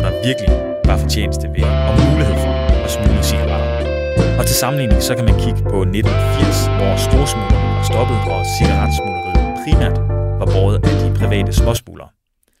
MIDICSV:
0, 0, Header, 1, 6, 480
1, 0, Start_track
1, 0, Tempo, 739827
1, 546, Time_signature, 12, 3, 24, 8
1, 7634, End_track
2, 0, Start_track
2, 0, Title_t, "Lead electric guitar"
2, 0, Program_c, 0, 29
2, 0, Note_on_c, 0, 74, 79
2, 536, Note_off_c, 0, 74, 0
2, 1055, Note_on_c, 0, 72, 73
2, 1060, Note_on_c, 0, 76, 87
2, 1276, Note_off_c, 0, 76, 0
2, 1280, Note_off_c, 0, 72, 0
2, 1297, Note_on_c, 0, 72, 66
2, 1302, Note_on_c, 0, 76, 70
2, 1506, Note_off_c, 0, 72, 0
2, 1516, Note_off_c, 0, 76, 0
2, 1536, Note_on_c, 0, 72, 68
2, 1540, Note_on_c, 0, 76, 72
2, 1744, Note_off_c, 0, 72, 0
2, 1756, Note_off_c, 0, 76, 0
2, 1771, Note_on_c, 0, 70, 67
2, 1778, Note_on_c, 0, 74, 74
2, 1982, Note_off_c, 0, 70, 0
2, 1994, Note_off_c, 0, 74, 0
2, 2010, Note_on_c, 0, 70, 70
2, 2014, Note_on_c, 0, 74, 69
2, 2221, Note_off_c, 0, 70, 0
2, 2231, Note_off_c, 0, 74, 0
2, 2254, Note_on_c, 0, 70, 68
2, 2260, Note_on_c, 0, 74, 65
2, 2464, Note_off_c, 0, 70, 0
2, 2474, Note_off_c, 0, 74, 0
2, 2501, Note_on_c, 0, 72, 89
2, 3416, Note_off_c, 0, 72, 0
2, 3933, Note_on_c, 0, 67, 71
2, 3941, Note_on_c, 0, 76, 78
2, 4155, Note_off_c, 0, 76, 0
2, 4158, Note_off_c, 0, 67, 0
2, 4174, Note_on_c, 0, 67, 68
2, 4177, Note_on_c, 0, 76, 76
2, 4383, Note_off_c, 0, 67, 0
2, 4394, Note_off_c, 0, 76, 0
2, 4405, Note_on_c, 0, 67, 64
2, 4409, Note_on_c, 0, 76, 79
2, 4618, Note_off_c, 0, 67, 0
2, 4629, Note_off_c, 0, 76, 0
2, 4649, Note_on_c, 0, 71, 67
2, 4655, Note_on_c, 0, 79, 70
2, 4860, Note_off_c, 0, 71, 0
2, 4872, Note_off_c, 0, 79, 0
2, 4893, Note_on_c, 0, 71, 71
2, 4900, Note_on_c, 0, 79, 67
2, 5103, Note_off_c, 0, 71, 0
2, 5114, Note_off_c, 0, 79, 0
2, 5131, Note_on_c, 0, 71, 67
2, 5137, Note_on_c, 0, 79, 74
2, 5341, Note_off_c, 0, 71, 0
2, 5354, Note_off_c, 0, 79, 0
2, 5384, Note_on_c, 0, 79, 94
2, 6779, Note_off_c, 0, 79, 0
2, 7634, End_track
3, 0, Start_track
3, 0, Title_t, "Upright piano"
3, 0, Program_c, 1, 0
3, 73, Note_on_c, 1, 64, 46
3, 75, Note_on_c, 1, 66, 45
3, 79, Note_on_c, 1, 72, 52
3, 250, Note_off_c, 1, 64, 0
3, 251, Note_off_c, 1, 66, 0
3, 253, Note_off_c, 1, 72, 0
3, 315, Note_on_c, 1, 64, 56
3, 323, Note_on_c, 1, 66, 51
3, 323, Note_on_c, 1, 72, 56
3, 491, Note_off_c, 1, 64, 0
3, 495, Note_off_c, 1, 66, 0
3, 495, Note_off_c, 1, 72, 0
3, 555, Note_on_c, 1, 64, 67
3, 563, Note_on_c, 1, 66, 70
3, 567, Note_on_c, 1, 72, 77
3, 730, Note_off_c, 1, 64, 0
3, 735, Note_off_c, 1, 66, 0
3, 736, Note_off_c, 1, 72, 0
3, 790, Note_on_c, 1, 64, 65
3, 794, Note_on_c, 1, 66, 56
3, 797, Note_on_c, 1, 72, 61
3, 968, Note_off_c, 1, 64, 0
3, 970, Note_off_c, 1, 66, 0
3, 971, Note_off_c, 1, 72, 0
3, 1030, Note_on_c, 1, 64, 45
3, 1034, Note_on_c, 1, 66, 43
3, 1036, Note_on_c, 1, 72, 50
3, 1207, Note_off_c, 1, 64, 0
3, 1210, Note_off_c, 1, 66, 0
3, 1210, Note_off_c, 1, 72, 0
3, 1268, Note_on_c, 1, 64, 52
3, 1275, Note_on_c, 1, 66, 45
3, 1275, Note_on_c, 1, 72, 53
3, 1446, Note_off_c, 1, 64, 0
3, 1450, Note_off_c, 1, 66, 0
3, 1450, Note_off_c, 1, 72, 0
3, 1510, Note_on_c, 1, 64, 49
3, 1513, Note_on_c, 1, 66, 43
3, 1517, Note_on_c, 1, 72, 53
3, 1687, Note_off_c, 1, 64, 0
3, 1689, Note_off_c, 1, 66, 0
3, 1691, Note_off_c, 1, 72, 0
3, 1742, Note_on_c, 1, 64, 54
3, 1748, Note_on_c, 1, 66, 48
3, 1753, Note_on_c, 1, 72, 56
3, 1923, Note_off_c, 1, 64, 0
3, 1926, Note_off_c, 1, 66, 0
3, 1928, Note_off_c, 1, 72, 0
3, 1978, Note_on_c, 1, 64, 51
3, 1980, Note_on_c, 1, 66, 46
3, 1984, Note_on_c, 1, 72, 53
3, 2161, Note_off_c, 1, 64, 0
3, 2162, Note_off_c, 1, 66, 0
3, 2164, Note_off_c, 1, 72, 0
3, 2226, Note_on_c, 1, 64, 46
3, 2228, Note_on_c, 1, 66, 46
3, 2230, Note_on_c, 1, 72, 55
3, 2405, Note_off_c, 1, 64, 0
3, 2406, Note_off_c, 1, 66, 0
3, 2407, Note_off_c, 1, 72, 0
3, 2463, Note_on_c, 1, 64, 55
3, 2466, Note_on_c, 1, 66, 48
3, 2474, Note_on_c, 1, 74, 60
3, 2643, Note_off_c, 1, 64, 0
3, 2645, Note_off_c, 1, 66, 0
3, 2649, Note_off_c, 1, 74, 0
3, 2706, Note_on_c, 1, 64, 53
3, 2709, Note_on_c, 1, 66, 41
3, 2710, Note_on_c, 1, 72, 58
3, 2885, Note_off_c, 1, 64, 0
3, 2886, Note_off_c, 1, 66, 0
3, 2887, Note_off_c, 1, 72, 0
3, 2947, Note_on_c, 1, 64, 53
3, 2949, Note_on_c, 1, 66, 45
3, 2956, Note_on_c, 1, 72, 55
3, 3125, Note_off_c, 1, 64, 0
3, 3126, Note_off_c, 1, 66, 0
3, 3129, Note_off_c, 1, 72, 0
3, 3186, Note_on_c, 1, 64, 59
3, 3189, Note_on_c, 1, 74, 64
3, 3191, Note_on_c, 1, 66, 49
3, 3365, Note_off_c, 1, 64, 0
3, 3366, Note_off_c, 1, 74, 0
3, 3367, Note_off_c, 1, 66, 0
3, 3429, Note_on_c, 1, 65, 72
3, 3436, Note_on_c, 1, 69, 72
3, 3437, Note_on_c, 1, 71, 84
3, 3606, Note_off_c, 1, 65, 0
3, 3610, Note_off_c, 1, 69, 0
3, 3610, Note_off_c, 1, 71, 0
3, 3665, Note_on_c, 1, 65, 64
3, 3671, Note_on_c, 1, 71, 69
3, 3672, Note_on_c, 1, 69, 58
3, 3844, Note_off_c, 1, 65, 0
3, 3847, Note_off_c, 1, 71, 0
3, 3848, Note_off_c, 1, 69, 0
3, 3917, Note_on_c, 1, 65, 49
3, 3918, Note_on_c, 1, 69, 48
3, 3920, Note_on_c, 1, 71, 53
3, 4090, Note_off_c, 1, 65, 0
3, 4091, Note_off_c, 1, 69, 0
3, 4092, Note_off_c, 1, 71, 0
3, 4155, Note_on_c, 1, 65, 50
3, 4160, Note_on_c, 1, 69, 46
3, 4163, Note_on_c, 1, 71, 56
3, 4329, Note_off_c, 1, 65, 0
3, 4332, Note_off_c, 1, 69, 0
3, 4333, Note_off_c, 1, 71, 0
3, 4394, Note_on_c, 1, 65, 50
3, 4402, Note_on_c, 1, 69, 45
3, 4405, Note_on_c, 1, 71, 57
3, 4569, Note_off_c, 1, 65, 0
3, 4573, Note_off_c, 1, 69, 0
3, 4574, Note_off_c, 1, 71, 0
3, 4639, Note_on_c, 1, 65, 51
3, 4640, Note_on_c, 1, 69, 49
3, 4643, Note_on_c, 1, 74, 54
3, 4811, Note_off_c, 1, 65, 0
3, 4812, Note_off_c, 1, 69, 0
3, 4813, Note_off_c, 1, 74, 0
3, 4872, Note_on_c, 1, 65, 51
3, 4875, Note_on_c, 1, 69, 46
3, 4881, Note_on_c, 1, 71, 61
3, 5048, Note_off_c, 1, 65, 0
3, 5049, Note_off_c, 1, 69, 0
3, 5052, Note_off_c, 1, 71, 0
3, 5122, Note_on_c, 1, 65, 46
3, 5122, Note_on_c, 1, 69, 45
3, 5125, Note_on_c, 1, 71, 58
3, 5293, Note_off_c, 1, 65, 0
3, 5293, Note_off_c, 1, 69, 0
3, 5294, Note_off_c, 1, 71, 0
3, 5356, Note_on_c, 1, 65, 54
3, 5361, Note_on_c, 1, 69, 52
3, 5365, Note_on_c, 1, 71, 63
3, 5530, Note_off_c, 1, 65, 0
3, 5533, Note_off_c, 1, 69, 0
3, 5534, Note_off_c, 1, 71, 0
3, 5586, Note_on_c, 1, 65, 49
3, 5588, Note_on_c, 1, 69, 49
3, 5593, Note_on_c, 1, 71, 61
3, 5765, Note_off_c, 1, 65, 0
3, 5766, Note_off_c, 1, 69, 0
3, 5768, Note_off_c, 1, 71, 0
3, 5820, Note_on_c, 1, 65, 54
3, 5825, Note_on_c, 1, 69, 50
3, 5828, Note_on_c, 1, 71, 61
3, 6002, Note_off_c, 1, 65, 0
3, 6005, Note_off_c, 1, 69, 0
3, 6006, Note_off_c, 1, 71, 0
3, 6058, Note_on_c, 1, 65, 61
3, 6058, Note_on_c, 1, 69, 50
3, 6065, Note_on_c, 1, 71, 70
3, 6241, Note_off_c, 1, 65, 0
3, 6241, Note_off_c, 1, 69, 0
3, 6245, Note_off_c, 1, 71, 0
3, 6301, Note_on_c, 1, 65, 70
3, 6306, Note_on_c, 1, 69, 66
3, 6308, Note_on_c, 1, 74, 86
3, 6483, Note_off_c, 1, 65, 0
3, 6485, Note_off_c, 1, 69, 0
3, 6486, Note_off_c, 1, 74, 0
3, 6548, Note_on_c, 1, 65, 61
3, 6548, Note_on_c, 1, 69, 56
3, 6550, Note_on_c, 1, 74, 72
3, 6726, Note_off_c, 1, 65, 0
3, 6726, Note_off_c, 1, 69, 0
3, 6728, Note_off_c, 1, 74, 0
3, 6785, Note_on_c, 1, 65, 59
3, 6787, Note_on_c, 1, 69, 52
3, 6793, Note_on_c, 1, 71, 71
3, 6965, Note_off_c, 1, 65, 0
3, 6966, Note_off_c, 1, 69, 0
3, 6969, Note_off_c, 1, 71, 0
3, 7027, Note_on_c, 1, 65, 63
3, 7029, Note_on_c, 1, 69, 52
3, 7036, Note_on_c, 1, 74, 69
3, 7206, Note_off_c, 1, 65, 0
3, 7207, Note_off_c, 1, 69, 0
3, 7211, Note_off_c, 1, 74, 0
3, 7274, Note_on_c, 1, 65, 62
3, 7276, Note_on_c, 1, 69, 53
3, 7279, Note_on_c, 1, 74, 62
3, 7450, Note_off_c, 1, 65, 0
3, 7451, Note_off_c, 1, 69, 0
3, 7453, Note_off_c, 1, 74, 0
3, 7518, Note_on_c, 1, 65, 67
3, 7523, Note_on_c, 1, 74, 75
3, 7524, Note_on_c, 1, 69, 55
3, 7634, Note_off_c, 1, 65, 0
3, 7634, Note_off_c, 1, 69, 0
3, 7634, Note_off_c, 1, 74, 0
3, 7634, End_track
4, 0, Start_track
4, 0, Title_t, "Clean electric guitar"
4, 0, Program_c, 2, 27
4, 305, Note_on_c, 2, 66, 52
4, 315, Note_on_c, 2, 64, 51
4, 321, Note_on_c, 2, 60, 43
4, 450, Note_off_c, 2, 66, 0
4, 455, Note_off_c, 2, 64, 0
4, 458, Note_off_c, 2, 60, 0
4, 544, Note_on_c, 2, 50, 78
4, 550, Note_on_c, 2, 60, 75
4, 554, Note_on_c, 2, 64, 78
4, 556, Note_on_c, 2, 66, 76
4, 689, Note_off_c, 2, 50, 0
4, 692, Note_off_c, 2, 60, 0
4, 694, Note_off_c, 2, 64, 0
4, 695, Note_off_c, 2, 66, 0
4, 1259, Note_on_c, 2, 66, 46
4, 1272, Note_on_c, 2, 64, 41
4, 1279, Note_on_c, 2, 60, 38
4, 1406, Note_off_c, 2, 66, 0
4, 1412, Note_off_c, 2, 64, 0
4, 1416, Note_off_c, 2, 60, 0
4, 1499, Note_on_c, 2, 50, 57
4, 1507, Note_on_c, 2, 60, 64
4, 1514, Note_on_c, 2, 64, 58
4, 1517, Note_on_c, 2, 66, 53
4, 1646, Note_off_c, 2, 50, 0
4, 1650, Note_off_c, 2, 60, 0
4, 1653, Note_off_c, 2, 64, 0
4, 1655, Note_off_c, 2, 66, 0
4, 1980, Note_on_c, 2, 50, 79
4, 1987, Note_on_c, 2, 60, 68
4, 1987, Note_on_c, 2, 64, 72
4, 1992, Note_on_c, 2, 66, 79
4, 2126, Note_off_c, 2, 50, 0
4, 2130, Note_off_c, 2, 60, 0
4, 2130, Note_off_c, 2, 64, 0
4, 2132, Note_off_c, 2, 66, 0
4, 2696, Note_on_c, 2, 66, 49
4, 2708, Note_on_c, 2, 64, 36
4, 2714, Note_on_c, 2, 60, 36
4, 2844, Note_off_c, 2, 66, 0
4, 2850, Note_off_c, 2, 64, 0
4, 2853, Note_off_c, 2, 60, 0
4, 3179, Note_on_c, 2, 66, 53
4, 3186, Note_on_c, 2, 64, 47
4, 3195, Note_on_c, 2, 60, 49
4, 3325, Note_off_c, 2, 66, 0
4, 3329, Note_off_c, 2, 64, 0
4, 3333, Note_off_c, 2, 60, 0
4, 3426, Note_on_c, 2, 55, 64
4, 3431, Note_on_c, 2, 59, 78
4, 3434, Note_on_c, 2, 65, 85
4, 3436, Note_on_c, 2, 69, 77
4, 3568, Note_off_c, 2, 55, 0
4, 3571, Note_off_c, 2, 59, 0
4, 3573, Note_off_c, 2, 65, 0
4, 3574, Note_off_c, 2, 69, 0
4, 4146, Note_on_c, 2, 69, 46
4, 4159, Note_on_c, 2, 65, 41
4, 4163, Note_on_c, 2, 59, 36
4, 4289, Note_off_c, 2, 69, 0
4, 4295, Note_off_c, 2, 65, 0
4, 4297, Note_off_c, 2, 59, 0
4, 4381, Note_on_c, 2, 55, 62
4, 4389, Note_on_c, 2, 59, 56
4, 4394, Note_on_c, 2, 65, 59
4, 4400, Note_on_c, 2, 69, 62
4, 4526, Note_off_c, 2, 55, 0
4, 4530, Note_off_c, 2, 59, 0
4, 4533, Note_off_c, 2, 65, 0
4, 4536, Note_off_c, 2, 69, 0
4, 4863, Note_on_c, 2, 55, 78
4, 4867, Note_on_c, 2, 59, 64
4, 4870, Note_on_c, 2, 65, 76
4, 4872, Note_on_c, 2, 69, 79
4, 5007, Note_off_c, 2, 55, 0
4, 5009, Note_off_c, 2, 59, 0
4, 5011, Note_off_c, 2, 65, 0
4, 5012, Note_off_c, 2, 69, 0
4, 5589, Note_on_c, 2, 69, 52
4, 5599, Note_on_c, 2, 65, 42
4, 5606, Note_on_c, 2, 59, 42
4, 5730, Note_off_c, 2, 69, 0
4, 5736, Note_off_c, 2, 65, 0
4, 5739, Note_off_c, 2, 59, 0
4, 6067, Note_on_c, 2, 69, 62
4, 6078, Note_on_c, 2, 65, 52
4, 6087, Note_on_c, 2, 59, 47
4, 6210, Note_off_c, 2, 69, 0
4, 6215, Note_off_c, 2, 65, 0
4, 6220, Note_off_c, 2, 59, 0
4, 6305, Note_on_c, 2, 55, 80
4, 6311, Note_on_c, 2, 59, 76
4, 6317, Note_on_c, 2, 65, 77
4, 6318, Note_on_c, 2, 69, 93
4, 6449, Note_off_c, 2, 55, 0
4, 6452, Note_off_c, 2, 59, 0
4, 6455, Note_off_c, 2, 65, 0
4, 6455, Note_off_c, 2, 69, 0
4, 7028, Note_on_c, 2, 69, 56
4, 7040, Note_on_c, 2, 65, 48
4, 7047, Note_on_c, 2, 59, 46
4, 7171, Note_off_c, 2, 69, 0
4, 7177, Note_off_c, 2, 65, 0
4, 7180, Note_off_c, 2, 59, 0
4, 7265, Note_on_c, 2, 55, 73
4, 7271, Note_on_c, 2, 59, 60
4, 7277, Note_on_c, 2, 65, 68
4, 7281, Note_on_c, 2, 69, 68
4, 7409, Note_off_c, 2, 55, 0
4, 7412, Note_off_c, 2, 59, 0
4, 7415, Note_off_c, 2, 65, 0
4, 7418, Note_off_c, 2, 69, 0
4, 7634, End_track
5, 0, Start_track
5, 0, Title_t, "Fingered electric bass"
5, 0, Program_c, 3, 33
5, 548, Note_on_c, 3, 38, 72
5, 1001, Note_off_c, 3, 38, 0
5, 1022, Note_on_c, 3, 38, 70
5, 1244, Note_off_c, 3, 38, 0
5, 1261, Note_on_c, 3, 38, 84
5, 1956, Note_off_c, 3, 38, 0
5, 1985, Note_on_c, 3, 38, 85
5, 2678, Note_off_c, 3, 38, 0
5, 2702, Note_on_c, 3, 33, 85
5, 2923, Note_off_c, 3, 33, 0
5, 3425, Note_on_c, 3, 31, 77
5, 3878, Note_off_c, 3, 31, 0
5, 3905, Note_on_c, 3, 31, 66
5, 4125, Note_off_c, 3, 31, 0
5, 4146, Note_on_c, 3, 31, 94
5, 4839, Note_off_c, 3, 31, 0
5, 4867, Note_on_c, 3, 31, 91
5, 5560, Note_off_c, 3, 31, 0
5, 5585, Note_on_c, 3, 38, 90
5, 5805, Note_off_c, 3, 38, 0
5, 6308, Note_on_c, 3, 31, 82
5, 6761, Note_off_c, 3, 31, 0
5, 6782, Note_on_c, 3, 31, 83
5, 7004, Note_off_c, 3, 31, 0
5, 7026, Note_on_c, 3, 31, 94
5, 7634, Note_off_c, 3, 31, 0
5, 7634, End_track
6, 0, Start_track
6, 0, Title_t, "Drums"
6, 308, Note_on_c, 9, 36, 64
6, 308, Note_on_c, 9, 42, 51
6, 373, Note_off_c, 9, 36, 0
6, 373, Note_off_c, 9, 42, 0
6, 548, Note_on_c, 9, 36, 89
6, 548, Note_on_c, 9, 42, 61
6, 613, Note_off_c, 9, 36, 0
6, 613, Note_off_c, 9, 42, 0
6, 1029, Note_on_c, 9, 42, 48
6, 1094, Note_off_c, 9, 42, 0
6, 1268, Note_on_c, 9, 42, 68
6, 1284, Note_on_c, 9, 38, 84
6, 1333, Note_off_c, 9, 42, 0
6, 1349, Note_off_c, 9, 38, 0
6, 1745, Note_on_c, 9, 36, 70
6, 1748, Note_on_c, 9, 42, 56
6, 1810, Note_off_c, 9, 36, 0
6, 1813, Note_off_c, 9, 42, 0
6, 1982, Note_on_c, 9, 42, 78
6, 1985, Note_on_c, 9, 36, 97
6, 2047, Note_off_c, 9, 42, 0
6, 2050, Note_off_c, 9, 36, 0
6, 2464, Note_on_c, 9, 42, 62
6, 2529, Note_off_c, 9, 42, 0
6, 2704, Note_on_c, 9, 42, 85
6, 2721, Note_on_c, 9, 38, 104
6, 2769, Note_off_c, 9, 42, 0
6, 2785, Note_off_c, 9, 38, 0
6, 3185, Note_on_c, 9, 42, 54
6, 3186, Note_on_c, 9, 36, 63
6, 3250, Note_off_c, 9, 36, 0
6, 3250, Note_off_c, 9, 42, 0
6, 3426, Note_on_c, 9, 36, 88
6, 3426, Note_on_c, 9, 42, 68
6, 3491, Note_off_c, 9, 36, 0
6, 3491, Note_off_c, 9, 42, 0
6, 3911, Note_on_c, 9, 42, 51
6, 3928, Note_on_c, 9, 38, 25
6, 3976, Note_off_c, 9, 42, 0
6, 3993, Note_off_c, 9, 38, 0
6, 4149, Note_on_c, 9, 42, 70
6, 4165, Note_on_c, 9, 38, 84
6, 4213, Note_off_c, 9, 42, 0
6, 4230, Note_off_c, 9, 38, 0
6, 4624, Note_on_c, 9, 42, 51
6, 4626, Note_on_c, 9, 36, 68
6, 4689, Note_off_c, 9, 42, 0
6, 4691, Note_off_c, 9, 36, 0
6, 4865, Note_on_c, 9, 42, 75
6, 4867, Note_on_c, 9, 36, 104
6, 4929, Note_off_c, 9, 42, 0
6, 4932, Note_off_c, 9, 36, 0
6, 5347, Note_on_c, 9, 42, 55
6, 5412, Note_off_c, 9, 42, 0
6, 5588, Note_on_c, 9, 42, 78
6, 5605, Note_on_c, 9, 38, 100
6, 5653, Note_off_c, 9, 42, 0
6, 5670, Note_off_c, 9, 38, 0
6, 6067, Note_on_c, 9, 36, 72
6, 6069, Note_on_c, 9, 42, 51
6, 6132, Note_off_c, 9, 36, 0
6, 6133, Note_off_c, 9, 42, 0
6, 6308, Note_on_c, 9, 36, 87
6, 6309, Note_on_c, 9, 42, 76
6, 6373, Note_off_c, 9, 36, 0
6, 6373, Note_off_c, 9, 42, 0
6, 6790, Note_on_c, 9, 42, 56
6, 6806, Note_on_c, 9, 38, 27
6, 6854, Note_off_c, 9, 42, 0
6, 6871, Note_off_c, 9, 38, 0
6, 7030, Note_on_c, 9, 42, 68
6, 7047, Note_on_c, 9, 38, 91
6, 7095, Note_off_c, 9, 42, 0
6, 7112, Note_off_c, 9, 38, 0
6, 7510, Note_on_c, 9, 36, 75
6, 7511, Note_on_c, 9, 42, 61
6, 7575, Note_off_c, 9, 36, 0
6, 7576, Note_off_c, 9, 42, 0
6, 7634, End_track
0, 0, End_of_file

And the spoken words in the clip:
der virkelig var fortjeneste ved og mulighed for at smule cigaretter. Og til sammenligning så kan man kigge på 1980, hvor storsmuglerne var stoppet, og cigaretsmugleriet primært var båret af de private småsmuglere.